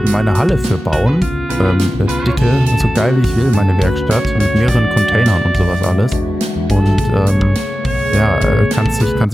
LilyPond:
<<
  \new Staff \with { instrumentName = "Alto saxophone" } { \time 4/4 \key d \lydian \tempo 4 = 104 fis'4. fis'8 eis'4. eis'8 | a'8 a'8 fis'4 a'8 b'8 cis''8 cis''8 | d''2. r8 a'8~ | a'8 cis''4 cis''4. a'8 b'8 | }
  \new Staff \with { instrumentName = "Horn section" } { \time 4/4 \key d \lydian r4. r16 <gis fis' b'>16 r8 <gis eis' b'>16 <gis eis' b'>16 r8 <gis eis' b'>8 | r1 | r1 | r1 | }
  \new Staff \with { instrumentName = "Tine electric piano" } { \time 4/4 \key d \lydian <d gis a b fis'>4. r8 <d b cis' eis'>8 <d b cis' e' eis'>4. | <d a cis' eis' fis'>4. r4 <d a cis' fis'>4. | <e gis d' fis'>4. r4 <e gis d' fis'>4. | <cis a b gis'>4. r4 <cis a b gis'>4. | }
  \new Staff \with { instrumentName = "String machine" } { \time 4/4 \key d \lydian << { r1 | <d fis'>1~ | <d fis'>1 | <cis gis'>1 | } \\ { r1 | <a cis'>1 | <gis e'>1 | <a b>1 | } >> }
  \new Staff \with { instrumentName = "Fingered electric bass" } { \clef bass \time 4/4 \key d \lydian gis,,8. b,,8 r16 b,,8 cis,8 b,,8 r16 b,,16 bis,,16 cis,16 | d,8. e,8 r16 e,8 fis,8 d,8. r16 d,8 | e,8. fis,8 r16 fis,8 gis,8 e,8 r16 e,16 g,,16 gis,,16 | a,,8. b,,8 r16 b,,8 cis,8 a,,8 r16 a,,16 b,,16 bis,,16 | }
  \new DrumStaff \with { instrumentName = "Drums" } \drummode { \time 4/4 hh8 hh16 bd16 <hh sn>8 <hh bd>8 <hh bd>8 hh8 <hh sn>8 hh8 | <cymc bd>8 hh16 bd16 <hh sn>8 <hho bd>8 hh8 <hh bd>8 <hh sn>16 bd16 <hh sn>16 sn16 | <hh bd>8 hh8 <hh sn>8 <hho bd>8 hh8 <hh bd>8 <hh sn>8 <hh bd>16 sn16 | <hh bd>8 hh16 bd16 <hh sn>8 <hho bd>8 hh8 <hh bd>8 <hh sn>16 bd16 hh8 | }
>>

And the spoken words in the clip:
meine Halle für bauen. Ähm, äh, dicke, so geil wie ich will, meine Werkstatt, mit mehreren Containern und sowas alles. Und ähm, ja, äh, kannst sich, kannst